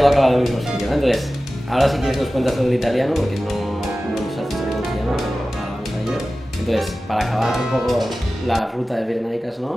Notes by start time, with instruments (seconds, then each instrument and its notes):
Already playing: upright bass F#1
0.00 trumpet section A#4 C#5 D#5 G5
0.12 upright bass C#2, hollow-body jazz guitar C#3 F3 A#3 D#4, kick, ride
0.33 grand piano F3 A#3 C#4 D#4 G#4
0.45 upright bass A#1, hollow-body jazz guitar C#3 F3 A#3 D#4, kick, hi-hat pedal, ride
0.66 trumpet section A#4 C#5 D#5 F5, ride
0.78 upright bass C2, hollow-body jazz guitar C#3 F3 A#3 D#4, kick, ride
1.13 upright bass C#2, hollow-body jazz guitar C#3 F3 A#3 D#4, kick, hi-hat pedal, ride
1.34 ride
1.47 upright bass A#1, hollow-body jazz guitar A#2 G#3 C#4 F4, kick, ride
1.80 upright bass C#2, hollow-body jazz guitar A#2 G#3 C#4 F4, kick, hi-hat pedal, ride
1.91 upright bass A#1
2.01 upright bass G#1, trumpet section C#5 D#5 E5 G5, kick
2.14 upright bass D#2, hollow-body jazz guitar D#3 G3 C#4, kick, ride
2.18 hollow-body jazz guitar E4
2.35 grand piano E3 A#3 C#4 D#4 G4
2.48 upright bass A#2, hollow-body jazz guitar D#3 G3 C#4 E4, kick, hi-hat pedal, ride
2.81 upright bass G#2, grand piano G#3 A#3 C4 D#4 G4, hollow-body jazz guitar G#3, kick, ride
2.85 hollow-body jazz guitar C4 G4 A#4
3.16 upright bass G2, hollow-body jazz guitar G#3 C4 G4 A#4, kick, hi-hat pedal, ride
3.36 trombone section D#3 G3 A#3 C4, ride
3.50 upright bass F2, hollow-body jazz guitar G#3 C4 G4 A#4, kick, ride
3.70 trombone section A#3 C4 D#4 F4
3.83 upright bass D#2, hollow-body jazz guitar G#3 C4 G4 A#4, trumpet section A#4 C5 G5 G#5, kick, hi-hat pedal, ride
4.02 trombone section F#3 A3 C#4 E4, grand piano F#3 A3 C#4 E4 G#4
4.17 upright bass C#2, hollow-body jazz guitar F#2 E3 A3, kick, ride
4.22 hollow-body jazz guitar C#4
4.36 trombone section E3 A3 C#4 F#4
4.50 upright bass C2, hollow-body jazz guitar F#2 E3, trombone section F#3 A3 C#4 E4, grand piano F#3 A3 C#4 E4 G#4, kick, hi-hat pedal, ride
4.54 hollow-body jazz guitar A3 C#4
4.72 ride
4.83 upright bass B1, hollow-body jazz guitar B2, trombone section F#3 A3 C#4 F4, kick, ride
4.87 hollow-body jazz guitar D#3 A3 C#4
5.05 trombone section D#3 A3 C#4 F#4, grand piano F#3 B3 C#4 D#4 A4
5.19 upright bass B1, hollow-body jazz guitar B2 D#3 A3 C#4, trumpet section A4 B4 C#5 D#5, kick, hi-hat pedal, ride
5.52 upright bass C#2, hollow-body jazz guitar C#3 F3 C4 D#4, trumpet section F4 C5 C#5 D#5, kick, ride
5.85 upright bass A#1, hollow-body jazz guitar C#3 F3 C4 D#4, kick, hi-hat pedal, ride
6.06 grand piano F3 C4 C#4 D#4 G#4, trumpet section F4 C5 C#5 D#5, ride
6.19 upright bass C2, hollow-body jazz guitar C#3 F3 C4 D#4, kick, ride
6.53 upright bass F2, hollow-body jazz guitar C#3 F3 C4 D#4, kick, hi-hat pedal, ride
6.74 trumpet section G4 A#4 C#5 G5
6.86 hollow-body jazz guitar G2 F3 A#3 C#4, upright bass G2, kick, ride
7.21 hollow-body jazz guitar G2 F3 A#3 C#4, upright bass A#2, kick, hi-hat pedal, ride
7.41 grand piano E3 A#3 C4 D#4 G#4, trumpet section G#4 A#4 C5 E5, ride
7.54 hollow-body jazz guitar C3 A#3 E4 G#4, kick, ride
7.66 upright bass A#2
7.76 upright bass G#2
7.87 upright bass G#2, hollow-body jazz guitar C3 A#3 E4 G#4, hi-hat pedal
7.99 snare
8.10 snare
8.21 upright bass F2, hollow-body jazz guitar F3 G#3 D#4 G4, saxophone section F3 G#3 D#4 G4, kick, crash
8.55 upright bass A#1, hollow-body jazz guitar F3, kick, hi-hat pedal, ride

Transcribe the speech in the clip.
Todo acaba en el mismo sitio, ¿no? Entonces, ahora si quieres nos cuentas lo del italiano, porque no, no nos has dicho ni cómo se llama, pero ahora vamos a ello. Entonces, para acabar un poco la ruta de Pirenaicas, ¿no?